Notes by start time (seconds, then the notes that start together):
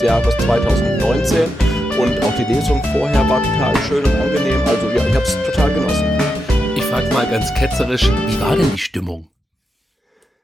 Already playing: D5
0.08 B1, snare, hi-hat pedal, ride, high conga, low conga
0.24 kick, ride
0.39 A#1 D3 G3 C4 F4 A#4 D5, hi-hat pedal, ride
0.68 D2 D3 G3 C4 F4 G4, kick, hi-hat pedal, ride
0.85 high conga
0.99 A#1 C5, hi-hat pedal, ride
1.30 A#2, snare, hi-hat pedal, ride, low conga
1.46 muted fingered electric bass stroke, snare, ride, high conga
1.60 A1 E3 A3 D4 G4 B4, kick, hi-hat pedal, ride, low conga
1.77 high conga
1.91 D5, muted fingered electric bass stroke, hi-hat pedal, ride
2.06 G1 D5, ride, high conga
2.22 F#5, snare, hi-hat pedal, ride
2.39 muted fingered electric bass stroke
2.52 A1, snare, hi-hat pedal, ride, high conga, low conga
2.68 kick, ride
2.84 D2 E5, hi-hat pedal, ride
3.13 D2 E3 A3 D4 G4 A4 B4, kick, snare, hi-hat pedal, ride
3.29 ride
3.44 A1, hi-hat pedal, ride
3.74 A2, snare, hi-hat pedal, ride, low conga
3.91 muted fingered electric bass stroke, snare, high conga
4.05 D2 F#3 C4 D4 D#4 A4 C5, kick, hi-hat pedal, ride, low conga
4.22 high conga
4.35 D5, muted fingered electric bass stroke, hi-hat pedal, ride
4.50 C2 D5, ride, high conga
4.66 snare, hi-hat pedal, ride
4.81 muted fingered electric bass stroke
4.96 D2 C5, snare, hi-hat pedal, ride, high conga, low conga
5.13 kick, snare, ride
5.28 F#2, hi-hat pedal, ride
5.58 F#2 F#3 C4 D4 D#4 A4 D5, kick, hi-hat pedal, ride
5.74 high conga
5.88 D2 D#5, hi-hat pedal, ride
6.19 D3, snare, hi-hat pedal, ride, low conga
6.35 muted fingered electric bass stroke, ride, high conga
6.49 G1 E3 A3 D4 G4 B4, kick, hi-hat pedal, ride, low conga
6.65 high conga
6.80 D5, muted fingered electric bass stroke, hi-hat pedal, ride
6.96 E1 D5, ride, high conga
7.11 F#5, snare, hi-hat pedal, ride
7.26 muted fingered electric bass stroke
7.40 G1, hi-hat pedal, ride, high conga, low conga
7.56 kick, snare, ride
7.71 B1 E5, hi-hat pedal, ride
8.01 B1 E3 A3 D4 G4 A4 D5, kick, snare, hi-hat pedal, ride
8.17 ride, high conga
8.32 G1, hi-hat pedal, ride
8.47 G4
8.62 G2, snare, hi-hat pedal, ride, low conga